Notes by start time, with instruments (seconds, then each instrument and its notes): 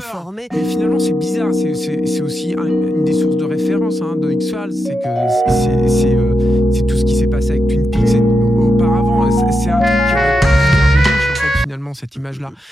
0.50 vibraphone F#3 B3 C#4 D#4 A#4
2.67 vibraphone F#3 B3 C#4 D#4 A#4
4.85 vibraphone C#5
5.04 vibraphone C#5 F5
5.16 vibraphone F#4 D#5 F#5
5.36 vibraphone A#4 F#5
5.45 upright bass B1, vibraphone G#3 B3 C#4 F#4 A#4
7.93 upright bass A#1, vibraphone G#3 A#3 C#4 F4 A4
8.03 vibraphone A#4
8.87 vibraphone G#5
9.18 vibraphone A#5
9.37 vibraphone F#5
9.68 vibraphone F5
9.80 muted trumpet F4, vibraphone C#5
9.99 vibraphone C#5 G#5
10.11 vibraphone G#4 F5
10.15 muted trumpet F#4
10.30 vibraphone F4 C#5
10.42 upright bass C#2, muted trumpet A#4, kick, closed hi-hat, crash
10.72 kick, shaker
10.96 muted trumpet B4
11.04 cross-stick, closed hi-hat
11.35 muted trumpet C#5, closed hi-hat, shaker
11.54 upright bass A#1